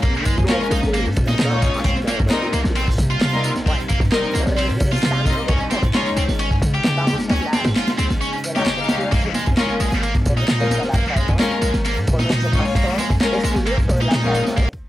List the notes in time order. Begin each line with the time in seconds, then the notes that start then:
Already playing: G#3 A#3 C#4
0.03 A#1 A#3, kick, ride, tambourine
0.15 tambourine
0.25 G#3, kick, ride, tambourine
0.37 F2, kick, tambourine
0.48 G#3 C#4 F4 A#4, snare, clap, ride, tambourine
0.60 tambourine
0.71 A#1 D#4, ride, tambourine
0.83 G#1, snare, tambourine
0.94 A#3, ride, tambourine
1.06 G#2, tambourine
1.16 A#2, kick, ride, tambourine
1.28 D#4, snare, tambourine
1.39 A#2, snare, clap, ride, tambourine
1.51 G#3 C#4 F4 C#5, tambourine
1.62 D#4, kick, ride, tambourine
1.74 tambourine
1.84 C2 C3 G3 C4 D#4, kick, ride, tambourine
1.97 tambourine
2.08 A#3, snare, ride, tambourine
2.19 G2, kick, tambourine
2.30 G3 C4 D#4 A#4, snare, clap, ride, tambourine
2.42 tambourine
2.53 C2 A#3, ride, tambourine
2.64 A#1, snare, tambourine
2.75 C4, ride, tambourine
2.87 A#2, kick, tambourine
2.98 C3, kick, ride, tambourine
3.10 F4, tambourine
3.21 C3, snare, clap, ride, tambourine
3.33 G3 C4 D#4 A#4, snare, tambourine
3.44 F4, ride, tambourine
3.56 snare, tambourine
3.66 C2 C4, kick, ride, tambourine
3.78 tambourine
3.89 A#3, kick, ride, tambourine
4.00 G2, kick, tambourine
4.12 G3 C4 D#4 A#4, snare, clap, ride, tambourine
4.24 tambourine
4.35 C2 A#3, ride, tambourine
4.47 A#1, snare, tambourine
4.57 C4, ride, tambourine
4.69 A#2, tambourine
4.80 C3, kick, ride, tambourine
4.92 F4, snare, tambourine
5.03 C3, snare, clap, ride, tambourine
5.15 tambourine
5.26 G3 C4 D#4 F4 D#5, kick, ride, tambourine
5.38 tambourine
5.48 C#2 C#3 G#3 C#4, kick, ride, tambourine
5.60 tambourine
5.71 C4, snare, ride, tambourine
5.83 G#2, kick, tambourine
5.94 G#3 C#4 D#4 F4 C#5, snare, clap, ride, tambourine
6.06 tambourine
6.17 C#2 C4, ride, tambourine
6.28 G#1, snare, tambourine
6.39 C#4, ride, tambourine
6.51 G#2, kick, tambourine
6.62 C#3, kick, ride, tambourine
6.74 G4, tambourine
6.84 C#3, snare, clap, ride, tambourine
6.96 snare, tambourine
7.07 G4, snare, ride, tambourine
7.19 snare, tambourine
7.29 C#2 C#4, snare, ride, tambourine
7.42 tambourine
7.53 C4, snare, ride, tambourine
7.64 G#2, snare, ride, tambourine
7.76 F4, snare, clap, ride, tambourine
7.87 snare, ride, tambourine
7.98 C#2 C4, ride, tambourine
8.10 G#1, snare, tambourine
8.21 C#4, tambourine
8.33 tambourine
8.44 ride, tambourine
8.55 G#3 C#4 D#4 G4 C#5, snare, tambourine
8.66 snare, clap, ride, tambourine
8.78 G#3 C#4 D#4 F5, tambourine
8.89 G4, snare, ride, tambourine
9.01 tambourine
9.12 A#1 G#3 A#3, kick, ride, tambourine
9.24 tambourine, muted conga, low conga
9.34 G#3, snare, ride, tambourine, high conga
9.46 F2, kick, tambourine
9.57 G#3 C#4 F4 A#4, snare, clap, ride, tambourine, muted conga
9.69 tambourine, high conga
9.80 A#1 G#3, ride, tambourine, muted conga
9.92 G#1, snare, tambourine
10.03 A#3, ride, tambourine
10.14 G#2, kick, tambourine, muted conga, high conga, low conga
10.25 A#2, kick, ride, tambourine
10.37 D#4, tambourine, muted conga
10.48 A#2, snare, clap, ride, tambourine
10.60 G#3 C#4 F4 A#4, snare, tambourine, low conga
10.71 D#4, ride, tambourine, muted conga, high conga
10.83 snare, tambourine
10.94 A#1 A#3, kick, ride, tambourine, muted conga
11.06 tambourine, low conga
11.16 G#3, kick, ride, tambourine
11.28 F2, kick, tambourine, muted conga
11.39 G#3 C#4 F4 A#4, snare, clap, ride, tambourine
11.51 tambourine, muted conga, high conga
11.62 A#1 G#3, ride, tambourine
11.74 G#1, snare, tambourine
11.85 A#3, ride, tambourine, muted conga
11.96 G#2, tambourine, low conga
12.07 A#2, kick, ride, tambourine, muted conga
12.19 D#4, snare, tambourine
12.30 A#2, snare, clap, ride, tambourine
12.42 tambourine, muted conga, low conga
12.53 G#3 C#4 D#4 F4 C#5, kick, ride, tambourine
12.65 tambourine, muted conga
12.75 A#1 A#3, kick, ride, tambourine
12.88 tambourine, low conga
12.98 G#3, snare, ride, tambourine, muted conga, high conga
13.10 F2, kick, tambourine
13.20 G#3 C#4 F4 A#4, snare, clap, ride, tambourine, muted conga
13.33 tambourine, high conga
13.44 A#1 G#3, ride, tambourine
13.55 G#1, snare, tambourine, muted conga
13.66 A#3, ride, tambourine
13.78 G#2, kick, tambourine, muted conga, high conga, low conga
13.89 A#2, kick, ride, tambourine
14.01 D#4, tambourine
14.12 A#2, snare, clap, ride, tambourine, muted conga
14.24 G#3 C#4 F4 A#4, snare, tambourine, low conga
14.34 D#4, ride, tambourine, muted conga, high conga
14.46 snare, tambourine
14.57 A#1 A#3, kick, ride, tambourine